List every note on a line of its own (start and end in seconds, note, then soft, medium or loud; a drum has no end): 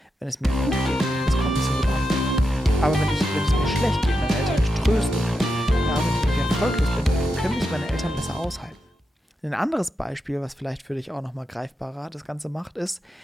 0.44 0.64 C2 medium
0.44 0.71 C3 medium
0.44 0.72 G3 medium
0.44 0.72 C4 medium
0.44 kick medium
0.44 open hi-hat medium
0.72 0.92 C2 medium
0.72 0.98 C3 medium
0.72 0.98 G3 medium
0.72 0.87 G4 medium
0.72 open hi-hat soft
0.85 1.00 A#4 medium
1.00 1.25 C3 medium
1.00 1.20 C3 medium
1.00 1.26 G3 medium
1.00 1.41 C5 medium
1.00 snare loud
1.00 open hi-hat medium
1.27 1.47 A#1 medium
1.27 1.53 C3 medium
1.27 1.53 G3 medium
1.27 1.54 C4 medium
1.27 kick medium
1.27 open hi-hat soft
1.41 1.83 D5 medium
1.54 1.75 C2 medium
1.54 1.80 C3 medium
1.54 1.80 G3 medium
1.54 open hi-hat medium
1.83 2.02 C2 medium
1.83 2.08 C3 medium
1.83 2.08 G3 medium
1.83 2.35 C5 medium
1.83 kick medium
1.83 open hi-hat medium
2.10 2.30 C2 medium
2.10 2.37 C3 medium
2.10 2.38 G3 medium
2.10 2.38 C4 medium
2.10 snare medium
2.10 open hi-hat medium
2.37 2.57 C2 medium
2.37 2.64 C3 medium
2.37 2.64 G3 medium
2.37 kick medium
2.37 open hi-hat soft
2.65 2.85 G1 loud
2.65 2.92 G2 medium
2.65 2.92 D3 medium
2.65 2.92 G3 medium
2.65 kick medium
2.65 open hi-hat medium
2.93 3.13 G1 medium
2.93 3.18 G2 medium
2.93 3.19 D3 medium
2.93 3.08 G4 medium
2.93 open hi-hat soft
3.08 3.23 A#4 medium
3.20 3.40 G2 medium
3.20 3.46 G2 medium
3.20 3.46 D3 medium
3.20 3.63 C5 loud
3.20 snare medium
3.20 open hi-hat medium
3.48 3.68 F1 medium
3.48 3.74 G2 medium
3.48 3.75 D3 medium
3.48 3.75 G3 medium
3.48 kick medium
3.48 open hi-hat soft
3.65 4.06 A#4 medium
3.74 3.94 G1 medium
3.74 4.01 G2 medium
3.74 4.01 D3 medium
3.74 open hi-hat medium
4.03 4.22 G1 medium
4.03 4.28 G2 medium
4.03 4.28 D3 medium
4.03 4.56 G4 medium
4.03 kick medium
4.03 open hi-hat soft
4.29 4.49 G1 medium
4.29 4.57 G2 medium
4.29 4.57 D3 medium
4.29 4.58 G3 medium
4.29 snare medium
4.29 open hi-hat medium
4.57 4.77 A1 medium
4.57 4.84 G2 medium
4.57 4.84 D3 medium
4.57 kick medium
4.57 open hi-hat soft
4.85 5.05 A#1 medium
4.85 5.12 A#2 medium
4.85 5.12 D3 medium
4.85 5.13 A#3 medium
4.85 kick loud
4.85 open hi-hat medium
5.12 5.32 A#1 medium
5.12 5.39 A#2 medium
5.12 5.39 D3 medium
5.12 open hi-hat soft
5.40 5.60 A#2 medium
5.40 5.66 A#2 medium
5.40 5.66 D3 medium
5.40 5.68 D5 medium
5.40 snare loud
5.40 open hi-hat medium
5.68 5.88 G1 medium
5.68 5.95 A#2 medium
5.68 5.95 D3 medium
5.68 5.95 A#3 medium
5.68 5.98 C5 medium
5.68 kick medium
5.68 open hi-hat soft
5.95 6.15 A#1 medium
5.95 6.21 A#2 medium
5.95 6.21 D3 medium
5.95 open hi-hat medium
5.99 6.24 A#4 medium
6.23 6.43 A#1 medium
6.23 6.48 A#2 medium
6.23 6.49 D3 medium
6.23 kick medium
6.23 open hi-hat medium
6.28 6.54 C5 medium
6.49 6.69 A#1 medium
6.49 6.77 A#2 medium
6.49 6.77 D3 medium
6.49 6.78 A#3 medium
6.49 snare medium
6.49 open hi-hat medium
6.55 6.92 F5 medium
6.78 6.98 A#1 medium
6.78 7.04 A#2 medium
6.78 7.04 D3 medium
6.78 kick medium
6.78 open hi-hat medium
7.06 7.26 F1 loud
7.06 7.32 F3 medium
7.06 7.32 A3 medium
7.06 7.33 C4 medium
7.06 kick loud
7.06 open hi-hat medium
7.32 7.53 F1 medium
7.32 7.59 F3 medium
7.32 7.59 A3 medium
7.32 open hi-hat soft
7.39 7.51 A4 medium
7.51 7.90 A#4 medium
7.60 7.80 F2 medium
7.60 7.86 F3 medium
7.60 7.87 A3 medium
7.60 snare medium
7.60 open hi-hat medium
7.89 8.09 D#2 medium
7.89 8.15 F3 medium
7.89 8.16 A3 medium
7.89 8.16 C4 loud
7.89 8.97 C5 medium
7.89 kick medium
7.89 open hi-hat soft
8.14 8.35 F1 medium
8.14 8.42 F3 medium
8.14 8.42 A3 medium
8.14 open hi-hat medium
8.44 8.64 F1 medium
8.44 8.70 F3 medium
8.44 8.70 A3 medium
8.44 kick medium
8.44 open hi-hat soft
8.71 8.91 F1 medium
8.71 8.98 F3 medium
8.71 8.99 A3 medium
8.71 8.99 C4 medium
8.71 snare medium
8.71 open hi-hat medium
8.99 9.19 F1 medium
8.99 9.25 F3 medium
8.99 9.25 A3 medium
8.99 kick medium
8.99 open hi-hat soft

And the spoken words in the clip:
wenn es mir gut geht, das kommt nicht so gut an. Aber wenn, ich, wenn es mir schlecht geht, meine Eltern mich trösten können, ja, wenn ich irgendwie erfolglos bin, können mich meine Eltern besser aushalten. Ein anderes Beispiel, was vielleicht für dich auch nochmal greifbarer das Ganze macht, ist,